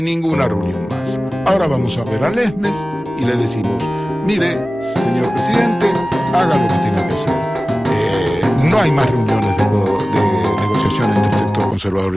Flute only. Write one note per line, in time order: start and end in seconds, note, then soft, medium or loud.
4.37 4.67 D#5 medium
4.66 4.97 E5 medium
4.95 5.23 G5 medium
5.24 5.78 G#5 medium
5.81 6.41 A#5 loud
6.40 6.99 G#5 loud
6.98 7.10 F5 medium
7.11 8.24 E5 medium
9.02 9.08 D#5 medium
9.29 9.56 G5 medium
9.59 9.66 G#5 medium
9.88 10.46 A#5 loud
10.45 11.02 C6 loud
11.03 11.57 G#5 medium
11.60 11.71 A#5 loud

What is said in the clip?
ninguna reunión más. Ahora vamos a ver a Lesmes y le decimos, mire, señor presidente, haga lo que tenga que hacer. Eh, no hay más reuniones de, de negociación entre el sector conservador